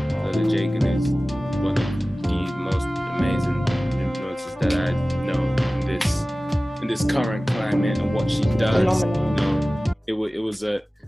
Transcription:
Already playing: D2 C4
0.10 G1, closed hi-hat
0.32 A#2 F3 G3 A3 E4, closed hi-hat
0.58 closed hi-hat
0.79 C2 C3 F3 G3 A#3 C4 D4, kick, closed hi-hat
1.05 C2, closed hi-hat
1.28 D4, closed hi-hat
1.53 G1, closed hi-hat
1.76 snare, closed hi-hat
2.01 closed hi-hat
2.23 F2 F4, kick, closed hi-hat
2.48 closed hi-hat
2.72 kick, closed hi-hat
2.96 closed hi-hat
3.19 G1 C3 F3 G3 A#3 C4, kick
3.44 closed hi-hat
3.67 C4, snare, closed hi-hat
3.91 C2, closed hi-hat
4.15 closed hi-hat
4.39 closed hi-hat
4.55 D4
4.61 F1 C3 F3 G3 A3 C4 D4, kick, closed hi-hat
4.86 F1, closed hi-hat
5.10 closed hi-hat
5.33 C2, closed hi-hat
5.58 snare, closed hi-hat
5.82 closed hi-hat
6.04 A1 D4, kick, closed hi-hat
6.29 closed hi-hat
6.52 kick, closed hi-hat
6.76 closed hi-hat
7.00 C3 F3 G3 A3 D4, kick
7.24 closed hi-hat
7.48 C4, snare, closed hi-hat
7.71 C3 F3 G3 A3 D4, closed hi-hat
7.95 F1, closed hi-hat
8.19 A1, closed hi-hat
8.41 G1 A#2 F3 G3 A3 C4 D4, kick, closed hi-hat
8.67 G1, closed hi-hat
8.91 D4, closed hi-hat
9.14 D2, closed hi-hat
9.38 snare, closed hi-hat
9.62 closed hi-hat
9.85 A#1 F4, kick, closed hi-hat

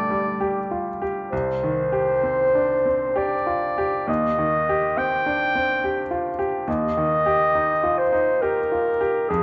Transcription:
Already playing: A#1 D3 G3 A3 G4 D5
0.10 G3
0.41 G4
0.71 F4
1.02 G4
1.31 C2 C5
1.63 D#3
1.92 G4
2.23 C4
2.55 D4
2.86 C4
3.16 G4 D5
3.47 F4
3.78 G4
4.07 D#2 D#5
4.38 D#3
4.69 G4
4.97 C4 G5
5.26 D4
5.55 C4
5.84 G4
6.11 F4
6.39 G4
6.67 D#2 D#5
6.97 D#3
7.26 G4
7.55 D#4
7.84 F4
7.98 C5
8.12 D#4
8.41 G4 A#4
8.72 F4
9.01 G4
9.29 F2 G#4

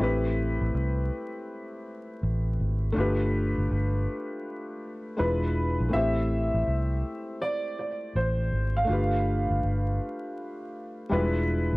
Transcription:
Already playing: A3 C4
0.00 A1 E4 G4 B4
0.61 A1
0.75 C2
2.23 A1
2.60 G#1
2.92 A3 D4 F4
2.97 G1 G4 B4
3.58 G1
3.71 G1
5.17 E1 G#3 D4 E4 F4 B4
5.80 A#1
5.89 A3 C4 E4
5.93 A1 G4 C5 E5
6.54 A1
6.68 C2
7.42 D5
7.79 D5
8.15 A1 C5
8.52 G#1
8.77 F5
8.85 A3 D4
8.89 G1 F4 G4 B4
9.50 G1
9.64 G1
11.09 E1 G3 D4 E4 F4 B4
11.16 G#3
11.73 A#1

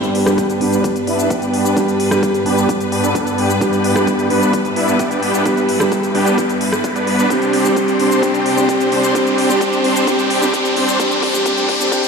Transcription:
Already playing: G2 G3 B3 D4 G4 B4, riser
0.03 closed hi-hat, shaker
0.15 open hi-hat
0.26 G3 B3 D4 G4, cross-stick, shaker
0.38 kick, closed hi-hat, shaker
0.50 closed hi-hat, shaker
0.60 G3 B3 D4 G4 B4, open hi-hat
0.73 closed hi-hat, shaker
0.84 kick, closed hi-hat, shaker
0.96 closed hi-hat, shaker
1.07 B3 D4 E4, open hi-hat
1.19 closed hi-hat, shaker
1.30 B3 D4 G4, kick, closed hi-hat, shaker
1.42 closed hi-hat, shaker
1.54 open hi-hat
1.65 closed hi-hat, shaker
1.76 G3 B3 D4 G4 B4, kick, closed hi-hat, shaker
1.88 closed hi-hat, shaker
2.00 open hi-hat
2.11 G3 B3 D4 G4, cross-stick, closed hi-hat, shaker
2.23 kick, closed hi-hat, shaker
2.34 closed hi-hat, shaker
2.45 G3 B3 D4 G4, open hi-hat
2.58 closed hi-hat, shaker
2.69 kick, closed hi-hat, shaker
2.81 closed hi-hat, shaker
2.92 B3 D4 G4, open hi-hat
3.04 B3 D4 A4, closed hi-hat, shaker
3.15 kick, closed hi-hat, shaker
3.27 closed hi-hat, shaker
3.38 B3 D4 G4, open hi-hat
3.50 closed hi-hat, shaker
3.60 G3 B3 D4 E4 G4, kick, closed hi-hat, shaker
3.73 closed hi-hat, shaker
3.84 open hi-hat
3.95 G3 B3 D4 G4, cross-stick, closed hi-hat, shaker
4.07 kick, closed hi-hat, shaker
4.19 closed hi-hat, shaker
4.29 G3 B3 D4 G4 B4, open hi-hat
4.42 closed hi-hat, shaker
4.53 kick, closed hi-hat, shaker
4.65 closed hi-hat, shaker
4.76 B3 D4 E4, open hi-hat
4.88 closed hi-hat, shaker
4.99 B3 D4 G4, kick, closed hi-hat, shaker
5.11 closed hi-hat, shaker
5.23 open hi-hat
5.34 closed hi-hat, shaker
5.45 G3 B3 D4 G4 B4, kick, closed hi-hat, shaker
5.57 closed hi-hat, shaker
5.69 open hi-hat
5.80 G3 B3 D4 G4, cross-stick, shaker
5.92 kick, closed hi-hat, shaker
6.03 closed hi-hat, shaker
6.14 G3 B3 D4 G4, open hi-hat
6.26 closed hi-hat, shaker
6.38 kick, closed hi-hat, shaker
6.49 closed hi-hat, shaker
6.61 open hi-hat
6.73 cross-stick, closed hi-hat, shaker
6.84 kick, closed hi-hat, shaker
6.96 B3 D4 B4, closed hi-hat, shaker
7.07 open hi-hat
7.19 B3 D4 B4, closed hi-hat, shaker
7.30 C3 G3 C4 D4 G4 C5, kick, closed hi-hat, shaker
7.42 closed hi-hat, shaker
7.53 open hi-hat
7.64 G3 C4 D4 G4, closed hi-hat, shaker
7.76 kick, closed hi-hat, shaker
7.88 closed hi-hat, shaker
7.98 G3 C4 D4 G4 C5, open hi-hat
8.11 closed hi-hat, shaker
8.22 G3 C4 D4 G4, kick, closed hi-hat, shaker
8.34 closed hi-hat, shaker
8.46 open hi-hat
8.57 G3 C4 D4 G4, closed hi-hat, shaker
8.69 kick, closed hi-hat, shaker
8.80 closed hi-hat, shaker
8.91 G3 C4 D4 G4 C5, open hi-hat
9.03 closed hi-hat, shaker
9.14 G3 C4 D4 G4, kick, closed hi-hat, shaker
9.27 closed hi-hat, shaker
9.38 open hi-hat
9.49 G3 C4 D4 G4, closed hi-hat, shaker
9.61 kick, closed hi-hat, shaker
9.73 closed hi-hat, shaker
9.83 G3 C4 D4 G4 C5, open hi-hat
9.96 closed hi-hat, shaker
10.07 G3 C4 D4 G4, kick, closed hi-hat, shaker
10.19 closed hi-hat, shaker
10.30 open hi-hat
10.41 G3 C4 D4 G4, shaker
10.53 kick, closed hi-hat, shaker
10.65 closed hi-hat, shaker
10.75 G3 C4 D4 G4 C5, open hi-hat
10.88 closed hi-hat, shaker
10.99 A2 E3 G3 C4 D4 G4 A4, kick, closed hi-hat, shaker
11.11 closed hi-hat, shaker
11.23 kick, open hi-hat
11.34 G3 C4 D4 G4, closed hi-hat, shaker
11.45 G3 C4 D4 G4, kick, closed hi-hat, shaker
11.57 closed hi-hat, shaker
11.69 kick, open hi-hat
11.80 G3 C4 D4 G4, closed hi-hat, shaker
11.91 G3 C4 D4 G4, kick, closed hi-hat, shaker
12.03 closed hi-hat, shaker

